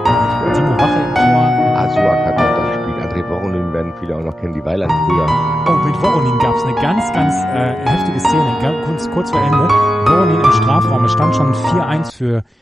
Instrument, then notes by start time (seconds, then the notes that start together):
grand piano
Already playing: F3 D#4 G#4 B5
0.05 A#1 A#2 A#5
0.45 F3 D4 F4
0.79 F3 D4 F4 G#5
1.16 B2 F#5
1.57 D#3 D#4 F#4
1.96 D#3 D#4 F#4 D#5
2.36 A#2 F3 A#3 A#4 D5
4.84 D#2
4.89 A#5
5.10 C#6
5.28 A#2 B5
5.66 F#3 C#6
6.04 A#3 B5
6.40 A#4 A#5
6.77 A#3 G#5
6.97 F5
7.15 F#2 F#5
7.53 C#3
7.86 F#3 G#5
8.25 A#3 A#5
8.63 A#4
9.00 A#3
9.33 G#2 B5
9.53 D#6
9.69 G#3 C#6
10.06 G#3 F4 D#6
10.44 A2 D6
10.84 F3
11.22 C4 D#4 C6
11.64 A#2 A#5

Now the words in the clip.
mit ja. Timo Wache im Tor. Mit Asuak hat noch da gespielt. André Voronin werden viele auch noch kennen, die Weiland-Brüder. Oh, mit Voronin gab's eine ganz, ganz äh, heftige Szene, ganz, kurz vor Ende. Voronin im Strafraum, es stand schon 4-1 für